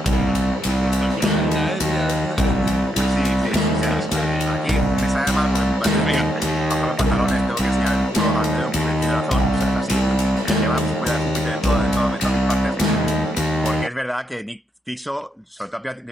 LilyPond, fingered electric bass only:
\new Staff \with { instrumentName = "Fingered electric bass" } { \clef bass \time 4/4 \key c \minor \tempo 4 = 104 c,4 c,4 ees,4 ees,4 | c,4 c,4 ees,4 ees,4 | c,4 c,4 ees,4 ees,4 | c,4 c,4 ees,4 ees,4 |
c,4 c,4 ees,4 ees,4 | c,4 c,4 ees,4 ees,4 | }